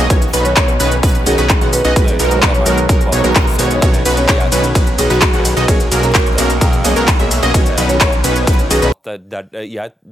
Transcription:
0.09 B1 D#3 B3 C#4 D#4 F#4 C#5, kick, closed hi-hat, shaker
0.22 closed hi-hat, shaker
0.33 B1 B3 C#4 D#4 F#4 B4, open hi-hat, shaker
0.44 D#3 B3 C#4 F#4 C#5, closed hi-hat, shaker
0.57 B1 C#4 D#4 F#4 C#5, kick, clap, closed hi-hat, shaker
0.68 closed hi-hat
0.79 B1 D#3 B3 C#4 D#4 F#4 B4, open hi-hat, shaker
0.92 closed hi-hat, shaker
1.03 B3 C#4 D#4 F#4 B4, kick, closed hi-hat, shaker
1.15 closed hi-hat
1.26 B1 D#3 B3 C#4 D#4 F#4 G#4 D#5, open hi-hat, shaker
1.38 B1 B3 C#4 D#4 F#4 B4, closed hi-hat, shaker
1.50 kick, clap, closed hi-hat, shaker
1.61 B1 D#3 B3 C#4 D#4 F#4 F#5, closed hi-hat
1.73 B4, open hi-hat, shaker
1.85 B1 B3 C#4 D#4 F#4 D#5, closed hi-hat, shaker
1.96 D#3 F#3 G#3 B3 F#4 B4, kick, closed hi-hat, shaker
2.08 closed hi-hat, shaker
2.19 B1 G#3 B3 D#4 F#4 A#4, open hi-hat, shaker
2.30 D#3 G#3 B3 F#4, closed hi-hat, shaker
2.43 G#3 B3 D#4 F#4 B4, kick, clap, closed hi-hat, shaker
2.54 C#5, closed hi-hat
2.65 B1 D#3 G#3 B3 D#4 F#4 A#4 C#5, open hi-hat, shaker
2.78 closed hi-hat, shaker
2.89 B1 G#3 B3 D#4 F#4 A#4, kick, closed hi-hat, shaker
3.01 closed hi-hat
3.12 B1 G#3 B3 D#4 F#4 C#5, open hi-hat, shaker
3.23 B1 D#3 G#3 B3 D#4 F#4 A#4, closed hi-hat, shaker
3.36 B3 D#4 F#4 A#4, kick, clap, closed hi-hat, shaker
3.47 closed hi-hat
3.58 B1 D#3 G#3 B3 D#4 F#4 C#5, open hi-hat, shaker
3.71 closed hi-hat, shaker
3.82 B1 D#3 B3 C#4 D#4 F#4 C#5, kick, closed hi-hat, ride, shaker
3.94 closed hi-hat, shaker
4.05 B1 B3 C#4 D#4 F#4 B4, open hi-hat, ride, shaker
4.16 D#3 B3 C#4 F#4 C#5, closed hi-hat, shaker
4.29 B3 F#4 C#5, kick, clap, closed hi-hat, ride, shaker
4.40 closed hi-hat
4.51 B1 D#3 B3 C#4 D#4 F#4 B4, open hi-hat, ride, shaker
4.64 closed hi-hat, shaker
4.75 B1 B3 C#4 D#4 F#4 B4, kick, closed hi-hat, ride, shaker
4.87 closed hi-hat
4.98 B1 D#3 B3 C#4 D#4 F#4 G#4 D#5, open hi-hat, ride, shaker
5.10 B1 B3 C#4 D#4 F#4 B4, closed hi-hat, shaker
5.22 kick, clap, closed hi-hat, ride, shaker
5.33 B1 D#3 B3 C#4 D#4 F#4 F#5, closed hi-hat
5.45 open hi-hat, ride, shaker
5.57 B1 B3 C#4 D#4 F#4 D#5, closed hi-hat, shaker
5.68 B2 F#3 G#3 A#3 C#4 F#4 G#4 C#5, kick, closed hi-hat, ride, shaker
5.80 closed hi-hat, shaker
5.92 B1 A#3 C#4 F#4 G#4 A#4, open hi-hat, ride, shaker
6.03 B2 F#3 A#3 C#4 G#4 A#4, closed hi-hat, shaker
6.15 A#3 C#4 F#4 C#5, kick, clap, closed hi-hat, ride, shaker
6.26 closed hi-hat
6.37 B1 B2 F#3 A#3 C#4 F#4 G#4 A#4 C#5, open hi-hat, ride, shaker
6.50 closed hi-hat, shaker
6.61 B1 A#3 C#4 F#4 G#4 A#4, kick, closed hi-hat, ride, shaker
6.73 closed hi-hat
6.84 B1 B2 F#3 A#3 C#4 F#4 G#4 D#5, open hi-hat, ride, shaker
6.96 B1 A#3 C#4 F#4 G#4 A#4, closed hi-hat, shaker
7.08 kick, clap, closed hi-hat, ride, shaker
7.19 B1 B2 F#3 A#3 C#4 F#4 G#4 E5, closed hi-hat
7.31 open hi-hat, ride, shaker
7.43 B1 A#3 C#4 F#4 G#4 D#5, closed hi-hat, shaker
7.54 D#3 B3 C#4 D#4 F#4 C#5, kick, closed hi-hat, ride, shaker
7.66 closed hi-hat, shaker
7.78 B1 B3 C#4 D#4 F#4 B4, open hi-hat, ride, shaker
7.89 D#3 B3 C#4 F#4 C#5, closed hi-hat, shaker
8.01 C#4 F#4 C#5, kick, clap, closed hi-hat, ride, shaker
8.12 closed hi-hat
8.23 B1 D#3 B3 C#4 D#4 F#4 B4, open hi-hat, ride, shaker
8.36 closed hi-hat, shaker
8.47 B3 C#4 D#4 F#4 B4, kick, closed hi-hat, ride, shaker
8.59 closed hi-hat
8.70 B1 D#3 B3 C#4 D#4 F#4 G#4 D#5, open hi-hat, ride, shaker
8.82 B1 B3 C#4 D#4 F#4 B4, closed hi-hat, shaker

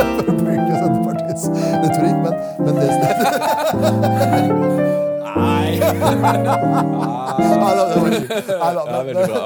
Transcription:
Already playing: C4 G4 A#4 E5
0.00 A#3 C4 E4
0.27 E3 F3 A3
0.46 E5
0.58 G5
0.74 F5
0.85 F3 A3 E4
1.15 E5
1.43 E3 G3 D4
1.61 E5
1.73 G5
1.90 F5
2.01 D#3 G3 C#4
2.31 D#5
2.58 D3 F3 C4
2.77 E5
2.89 G5
3.01 E5
3.06 F5
3.47 A5
3.73 A2 G3 C4
4.04 G5
4.21 F5
4.31 D3 F#3 C4 F#5
4.50 A4
4.62 C5
4.78 D5
5.35 G2 F3 A#3
6.04 A#2 G#3 C#4
6.23 F5
6.35 C#5
6.52 F5
6.61 D#3 G3 C#4
7.38 F3 A3 E4 F5
7.51 D#5
7.68 F5
7.96 F3 A3 E4

